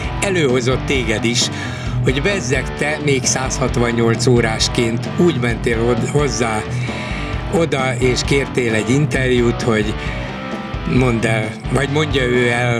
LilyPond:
<<
  \new Staff \with { instrumentName = "Distorted electric guitar" } { \clef bass \time 4/4 \key e \minor \tempo 4 = 132 <e, b, e>8 <e, b,>8 <e, b,>8 <g, d g>8 <e, b, e>8 <e, b,>8 <g, d g>8 <e, b,>8 | <e, b,>8 <b, fis b>8 <e, b,>8 <d a d'>4 <e, b,>8 <e, b, e>8 <g, d g>8 | <e, b, e>8 <e, b,>8 <e, b,>8 <g, d g>8 <e, b, e>8 <e, b,>8 <g, d g>8 <e, b,>8 | <e, b,>8 <b, fis b>8 <e, b,>8 <d a d'>4 <e, b,>8 <e, b, e>8 <g, d g>8 |
<e, b, e>8 <e, b,>8 <e, b,>8 <g, d g>8 <e, b, e>8 <e, b,>8 <g, d g>8 <e, b,>8 | <e, b,>8 <b, fis b>8 <e, b,>8 <d a d'>8 <b, fis b>8 <c g c'>4 <e b e'>8 | <e, b, e>8 <e, b,>8 r8 <g, d g>4 <d a d'>8 <a, e a>8 <e, b,>8 | }
  \new Staff \with { instrumentName = "Overdriven electric guitar" } { \clef bass \time 4/4 \key e \minor <e, b, e>8 <e, b,>8 <e, b,>8 <g, d g>8 <e, b, e>8 <e, b,>8 <g, d g>8 <e, b,>8 | <e, b,>8 <b, fis b>8 <e, b,>8 <d a d'>4 <e, b,>8 <e, b, e>8 <g, d g>8 | <e, b, e>8 <e, b,>8 <e, b,>8 <g, d g>8 <e, b, e>8 <e, b,>8 <g, d g>8 <e, b,>8 | <e, b,>8 <b, fis b>8 <e, b,>8 <d a d'>4 <e, b,>8 <e, b, e>8 <g, d g>8 |
<e, b, e>8 <e, b,>8 <e, b,>8 <g, d g>8 <e, b, e>8 <e, b,>8 <g, d g>8 <e, b,>8 | <e, b,>8 <b, fis b>8 <e, b,>8 <d a d'>8 <b, fis b>8 <c g c'>4 <e b e'>8 | <e, b, e>8 <e, b,>8 r8 <g, d g>4 <d a d'>8 <a, e a>8 <e, b,>8 | }
  \new Staff \with { instrumentName = "Picked electric bass" } { \clef bass \time 4/4 \key e \minor e,,8 e,,8 e,,8 g,,8 e,,8 e,,8 g,,8 e,,8 | e,,8 b,,8 e,,8 d,4 e,,8 e,,8 g,,8 | e,,8 e,,8 e,,8 g,,8 e,,8 e,,8 g,,8 e,,8 | e,,8 b,,8 e,,8 d,4 e,,8 e,,8 g,,8 |
e,,8 e,,8 e,,8 g,,8 e,,8 e,,8 g,,8 e,,8 | e,,8 b,,8 e,,8 d,8 b,,8 c,4 e,8 | e,,8 e,,8 r8 g,,4 d,8 a,,8 e,,8 | }
  \new DrumStaff \with { instrumentName = "Drums" } \drummode { \time 4/4 <bd cymr>8 cymr8 <cymr sn>8 <bd cymr sn>8 <bd cymr>8 cymr8 <cymr sn>8 cymr8 | <bd cymr>8 <bd cymr>8 <cymr sn>8 <bd cymr>8 cymr8 cymr8 <cymr sn>8 <bd cymr>8 | <bd cymr>8 cymr8 <cymr sn>8 <bd cymr sn>8 <bd cymr>8 cymr8 <cymr sn>8 cymr8 | <bd cymr>8 <bd cymr>8 <cymr sn>8 <bd cymr>8 cymr8 cymr8 <cymr sn>8 <bd cymr>8 |
<bd cymr>8 cymr8 <cymr sn>8 <bd cymr sn>8 <bd cymr>8 cymr8 <cymr sn>8 cymr8 | <bd cymr>8 <bd cymr>8 <cymr sn>8 <bd cymr>8 <bd cymr>8 cymr8 <cymr sn>8 <bd cymr>8 | <hh bd>8 hh8 <hh sn>8 <hh bd>8 hh8 <hh bd>8 <hh sn>8 hh8 | }
>>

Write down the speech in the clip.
előhozott téged is, hogy bezzeg te még 168 órásként úgy mentél hozzá oda, és kértél egy interjút, hogy mondd el, vagy mondja ő el,